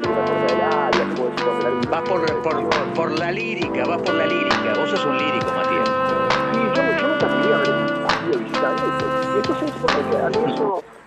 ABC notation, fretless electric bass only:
X:1
M:4/4
L:1/16
Q:1/4=67
K:Am
V:1 name="Fretless electric bass" clef=bass
G,,,2 G,,, z G,, z2 G,,,2 F,,, F,,,2 B,,,2 D,, z | A,,,2 A,,, z A,, z2 A,,,2 G,,, G,,,2 D,,2 E,, z | D,,2 D,, z A,,, z2 D,,2 C,, C,,2 G,,2 A,,, z |]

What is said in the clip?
libre en la puerta del área, qué puedo decir cuando el árbitro Vas por, por, por la lírica, vas por la lírica. Vos sos un lírico, Matías. Sí, yo nunca me iría a ver un partido visitante. Y entonces, vos sabés que a mí eso